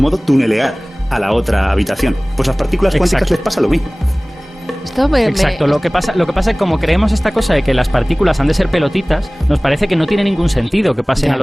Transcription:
Already playing: F1 D#3 F3 C4 G5
0.64 cross-stick
0.98 F1
1.32 kick
1.50 C2
1.57 G#4
1.65 C2
1.99 F1, cross-stick
3.34 cross-stick
3.68 F1
4.01 C2, kick
4.69 cross-stick
5.03 G#1
5.36 F1
6.04 cross-stick
6.37 F1
6.71 kick
6.90 C2
7.05 C2
7.39 F1, cross-stick
8.73 cross-stick
9.07 F1
9.41 C2, kick
10.08 cross-stick
10.42 G#1

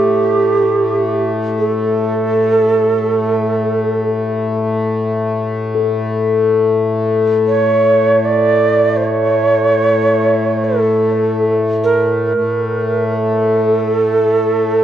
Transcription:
Already playing: A2 A3 G4
1.58 A4
5.75 A4
7.48 C#5
8.25 D5
8.97 C#5
10.64 A4
11.84 A#4
12.34 A2 A3
13.15 A4

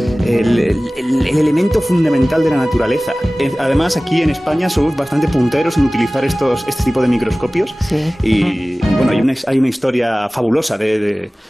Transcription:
Already playing: B2 D#3 G#3 B3 C#4 B4 D#5
0.07 muted clean electric guitar stroke, kick, closed hi-hat, shaker
0.19 A1, muted clean electric guitar stroke, kick, snare, muted conga, shaker
0.33 B3 D#4 G#4, closed hi-hat, shaker
0.43 A#1 B3 D#4 G#4, open hi-hat, muted conga, high conga, low conga, shaker
0.58 muted clean electric guitar stroke, closed hi-hat, shaker
0.69 B4 B5, kick, closed hi-hat, shaker
0.83 closed hi-hat, shaker
0.95 closed hi-hat, shaker
1.08 closed hi-hat, shaker
1.20 kick, snare, shaker
1.33 high conga, shaker
1.45 closed hi-hat, low conga, shaker
1.59 closed hi-hat, shaker
1.70 kick, closed hi-hat, muted conga, shaker
1.84 closed hi-hat, shaker
1.96 closed hi-hat, muted conga, high conga
2.09 closed hi-hat, shaker
2.21 kick, snare, shaker
2.35 shaker
2.46 closed hi-hat, high conga, low conga, shaker
2.60 closed hi-hat, shaker
2.72 kick, closed hi-hat, muted conga, shaker
2.85 shaker
2.98 closed hi-hat, shaker
3.11 closed hi-hat, shaker
3.23 kick, snare, shaker
3.37 high conga, shaker
3.48 closed hi-hat, low conga, shaker
3.62 snare, closed hi-hat, shaker
3.74 kick, closed hi-hat, muted conga, shaker
3.87 closed hi-hat, shaker
4.00 F#4 F#5, closed hi-hat, muted conga, high conga
4.12 closed hi-hat, shaker
4.24 kick, snare, shaker
4.38 shaker
4.49 G#4 G#5, closed hi-hat, muted conga, high conga, low conga, shaker
4.63 closed hi-hat, shaker
4.75 kick, closed hi-hat, muted conga, shaker
4.88 shaker
5.01 closed hi-hat, muted conga, shaker
5.14 closed hi-hat, shaker
5.26 kick, snare, shaker
5.40 high conga, shaker
5.51 closed hi-hat, muted conga, low conga, shaker
5.66 closed hi-hat, shaker
5.78 kick, closed hi-hat, shaker
5.92 closed hi-hat, shaker
6.03 closed hi-hat, high conga
6.17 closed hi-hat, shaker
6.29 kick, snare, muted conga, shaker
6.42 shaker
6.54 closed hi-hat, muted conga, high conga, low conga, shaker
6.68 closed hi-hat, shaker
6.79 kick, closed hi-hat, low conga, shaker
6.93 shaker
7.05 closed hi-hat, high conga, shaker
7.19 closed hi-hat, shaker
7.30 kick, snare, muted conga, shaker
7.44 high conga, shaker
7.56 closed hi-hat, low conga, shaker
7.68 snare, closed hi-hat, shaker
7.81 kick, closed hi-hat, shaker
7.96 shaker
8.07 closed hi-hat, muted conga, high conga
8.20 kick, closed hi-hat, shaker
8.32 kick, snare, muted conga, shaker
8.45 closed hi-hat, shaker
8.57 open hi-hat, high conga, low conga, shaker
8.71 closed hi-hat, shaker
8.81 B1 D#3 F#3 G#3 B3 D#4 F#4 B4 D#5 G#5 D#6, muted clean electric guitar stroke, kick, crash, muted conga, shaker
8.89 C#4
8.95 B3 D#4 G#4, closed hi-hat, shaker
9.07 B2 B3 D#4 A#4, closed hi-hat, muted conga, shaker

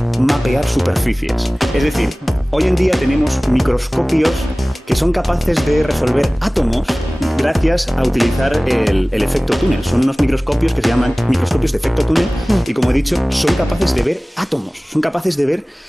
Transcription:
Already playing: A#1
0.14 closed hi-hat
0.30 A#2, kick, snare, clap, closed hi-hat
0.63 A#1, closed hi-hat
0.79 F2, closed hi-hat
0.96 A#1, kick, closed hi-hat
1.29 A#1, closed hi-hat
1.45 closed hi-hat
1.62 A#1, kick, snare, clap, closed hi-hat
1.95 A#1, open hi-hat
2.11 closed hi-hat
2.28 C2, kick, closed hi-hat
2.61 C2, closed hi-hat
2.77 closed hi-hat
2.94 G1, kick, snare, clap, closed hi-hat
3.26 C2, closed hi-hat
3.43 G1, closed hi-hat
3.60 C2, kick, closed hi-hat
3.92 C2, closed hi-hat
4.09 closed hi-hat
4.25 C2, kick, snare, clap, closed hi-hat
4.58 C2, open hi-hat
4.75 closed hi-hat
4.91 D#1, kick, closed hi-hat
5.24 D#1, closed hi-hat
5.41 closed hi-hat
5.57 D#2, kick, snare, clap, closed hi-hat
5.90 D#1, closed hi-hat
6.07 A#1, closed hi-hat
6.23 D#1, kick, closed hi-hat
6.56 D#1, closed hi-hat
6.73 closed hi-hat
6.89 D#1, kick, snare, clap, closed hi-hat
7.22 D#2, open hi-hat
7.39 closed hi-hat
7.55 F1, kick, closed hi-hat
7.88 F1, closed hi-hat
8.05 closed hi-hat
8.21 F2, kick, snare, clap, closed hi-hat
8.54 F1, closed hi-hat
8.70 C2, closed hi-hat
8.87 F1, kick, closed hi-hat
9.20 F1, closed hi-hat
9.36 closed hi-hat
9.53 F1, kick, snare, clap, closed hi-hat
9.86 F1, open hi-hat
10.02 closed hi-hat
10.19 A#1, kick, closed hi-hat
10.52 A#1, closed hi-hat
10.68 closed hi-hat
10.85 A#2, kick, snare, clap, closed hi-hat
11.18 A#1, closed hi-hat
11.34 F2, closed hi-hat
11.51 A#1, kick, closed hi-hat
11.84 A#1, closed hi-hat
12.00 closed hi-hat
12.17 A#1, kick, snare, clap, closed hi-hat
12.50 A#1, open hi-hat
12.66 closed hi-hat
12.82 C2, kick, closed hi-hat
13.15 C2, closed hi-hat
13.32 closed hi-hat
13.48 G1, kick, snare, clap, closed hi-hat
13.81 C2, closed hi-hat
13.98 G1, closed hi-hat

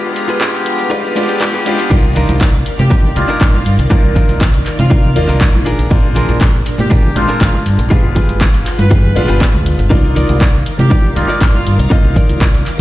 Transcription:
Already playing: G#3 B3 D4 F4 G4 G#4 B4 A#5
0.04 G1, shaker
0.16 open hi-hat
0.28 G1 F4 G#4 B4, closed hi-hat, shaker
0.40 G#3 B3 D4 F4 G4, kick, clap, closed hi-hat, shaker
0.54 shaker
0.65 muted clean electric guitar stroke, open hi-hat
0.79 G2, closed hi-hat, shaker
0.90 G#3 B3 D4 F4 G4 G#4 B4, kick, closed hi-hat, shaker
1.04 shaker
1.15 B1 G#3 B3 D4 F4 G4, open hi-hat
1.29 G1, closed hi-hat, shaker
1.40 G#3 B3 D4 F4 G4, kick, clap, closed hi-hat, shaker
1.53 D2 F4 G#4 B4, shaker
1.66 G#3 B3 D4 F4 G4, open hi-hat
1.79 G1, closed hi-hat, shaker
1.90 C2 D#3 A#3 D4 D#4 F4 A#4 D5 F5, kick, closed hi-hat, crash, high conga, shaker
2.04 shaker
2.15 D4 D#4 F4 A#4, open hi-hat, low conga, shaker
2.29 C2, closed hi-hat, high conga, shaker
2.40 kick, clap, closed hi-hat, shaker
2.54 shaker
2.66 muted fingered electric bass stroke, open hi-hat, shaker
2.78 C3 G4, muted clean electric guitar stroke, closed hi-hat, high conga, shaker
2.90 D4 D#4 F4 A#4, kick, closed hi-hat, shaker
3.03 low conga, shaker
3.15 C2 D#3 A#3 F4 D5, open hi-hat, high conga, shaker
3.28 D4 D#4 F4 A#4, muted fingered electric bass stroke, closed hi-hat, shaker
3.41 A#1, kick, clap, closed hi-hat, shaker
3.54 F4, high conga, shaker
3.66 G2, open hi-hat, shaker
3.78 C2, muted clean electric guitar stroke, closed hi-hat, shaker
3.90 D#3 A#3 D4 D#4 F4 A#4 D5, kick, closed hi-hat, high conga, shaker
4.04 C2, shaker
4.15 D4 D#4 F4 A#4, kick, open hi-hat, low conga, shaker
4.29 C2, closed hi-hat, high conga, shaker
4.41 kick, clap, closed hi-hat, shaker
4.54 open hi-hat, shaker
4.66 muted fingered electric bass stroke, clap, open hi-hat, shaker
4.78 C3 F4, muted clean electric guitar stroke, closed hi-hat, high conga, shaker
4.90 D4 D#4 F4 A#4, kick, closed hi-hat, shaker
5.04 low conga, shaker
5.16 D#2 D#3 A#3 F4 D5, open hi-hat, high conga, shaker
5.28 C2 D4 D#4 F4 A#4, closed hi-hat, shaker
5.41 kick, clap, closed hi-hat, shaker
5.54 A#1, high conga, shaker
5.65 D4 F4 G#4 A#4, open hi-hat, shaker
5.79 A#1, closed hi-hat, shaker
5.90 A#1 G#3 C4 D4 F4, kick, closed hi-hat, high conga, shaker
6.04 shaker
6.15 D4 F4 G#4 A#4, open hi-hat, low conga, shaker
6.28 A#1, closed hi-hat, high conga, shaker
6.41 kick, clap, closed hi-hat, shaker
6.54 shaker
6.66 muted fingered electric bass stroke, open hi-hat, shaker
6.78 A#2 G4, muted clean electric guitar stroke, closed hi-hat, high conga, shaker
6.90 D4 F4 G#4 A#4, kick, closed hi-hat, shaker
7.04 low conga, shaker
7.15 A#1 G#3 C4 D4 F4, open hi-hat, high conga, shaker
7.28 D4 F4 G#4 A#4, muted fingered electric bass stroke, closed hi-hat, shaker
7.41 G#1 F4, kick, clap, closed hi-hat, shaker
7.54 high conga, shaker
7.66 G2, open hi-hat, shaker
7.78 A#1, muted clean electric guitar stroke, closed hi-hat, shaker
7.90 G#3 B3 D4 F4 G4 G#4 B4, kick, closed hi-hat, high conga, shaker
8.04 G1, shaker
8.15 F4 G4 G#4 B4, kick, open hi-hat, low conga, shaker
8.29 G1, closed hi-hat, high conga, shaker
8.41 kick, clap, closed hi-hat, shaker
8.54 open hi-hat, shaker
8.66 muted fingered electric bass stroke, clap, open hi-hat, shaker
8.78 G2 B4, muted clean electric guitar stroke, closed hi-hat, high conga, shaker
8.91 F4 G4 G#4 B4, kick, closed hi-hat, shaker
9.04 low conga, shaker
9.15 B1 G#3 B3 D4 F4, open hi-hat, high conga, shaker
9.28 G1 F4 G4 G#4 B4, closed hi-hat, shaker
9.41 kick, clap, closed hi-hat, shaker
9.54 D2, high conga, shaker
9.66 open hi-hat, shaker
9.78 G1, muted clean electric guitar stroke, closed hi-hat, shaker
9.90 C2 D#3 A#3 D#4 F4 A#4 D5 F5 D6, kick, closed hi-hat, high conga, shaker
10.04 shaker
10.15 D#4 F4 A#4 D5, open hi-hat, low conga, shaker
10.29 C2, closed hi-hat, high conga, shaker
10.41 kick, clap, closed hi-hat, shaker
10.54 shaker
10.66 muted fingered electric bass stroke, open hi-hat, shaker
10.78 C3 G4, muted clean electric guitar stroke, closed hi-hat, high conga, shaker
10.90 D#4 F4 A#4 D5, kick, closed hi-hat, shaker
11.04 low conga, shaker
11.15 C2 A#3 D#4 F4 D5, open hi-hat, high conga, shaker
11.28 D#4 F4 A#4 D5, muted fingered electric bass stroke, closed hi-hat, shaker
11.41 A#1, kick, clap, closed hi-hat, shaker
11.54 F4, high conga, shaker
11.65 G2, open hi-hat, shaker
11.78 C2, muted clean electric guitar stroke, closed hi-hat, shaker
11.90 A#3 D#4 F4 A#4 D#5, kick, closed hi-hat, high conga, shaker
12.04 C2, shaker
12.15 D#4 F4 A#4 D5, kick, open hi-hat, low conga, shaker
12.29 C2, closed hi-hat, high conga, shaker
12.41 kick, clap, closed hi-hat, shaker
12.54 open hi-hat, shaker
12.66 muted fingered electric bass stroke, clap, open hi-hat, shaker

